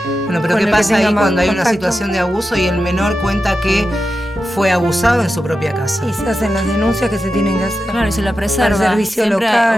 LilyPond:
<<
  \new Staff \with { instrumentName = "Trumpet" } { \time 4/4 \key a \phrygian \tempo 4 = 132 cis''8 a'4 g'8 f'8 e'4 r8 | \tuplet 3/2 { f'4 bes'8 } a'4 cis''8 d''4 d''8~ | d''8 bes'4 a'8 g'8 f'4 r8 | \tuplet 3/2 { g'4 bes'8 } a'4 cis''8 d''4 cis''8~ |
cis''2. r4 | }
  \new Staff \with { instrumentName = "Grand piano" } { \time 4/4 \key a \phrygian <cis cis'>8 <a a'>4 <e e'>8 <a a'>8 <cis cis'>4 <a a'>8~ | <a a'>8 <f' f''>4 <d' d''>8 <f f'>8 <d' d''>8 <f' f''>4 | <f f'>8 <d' d''>4 <bes bes'>8 <d' d''>8 <f f'>4 <bes bes'>8~ | <bes bes'>8 <g' g''>4 <d' d''>8 <g g'>8 <d' d''>8 <g' g''>4 |
<cis cis'>8 <a a'>4 <e e'>8 <a a'>8 <cis cis'>4 <a a'>8 | }
  \new Staff \with { instrumentName = "Upright bass" } { \clef bass \time 4/4 \key a \phrygian a,4. e,4. d,4~ | d,4. d,4. bes,,4~ | bes,,4. f,4. g,4~ | g,4. d,4. a,,4~ |
a,,4. cis,4. d,4 | }
>>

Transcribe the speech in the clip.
Bueno, pero ¿qué pasa ahí cuando hay una situación de abuso y el menor cuenta que fue abusado en su propia casa? Y se hacen las denuncias que se tienen que hacer. Claro, y se lo preserva. Al servicio Siempre local.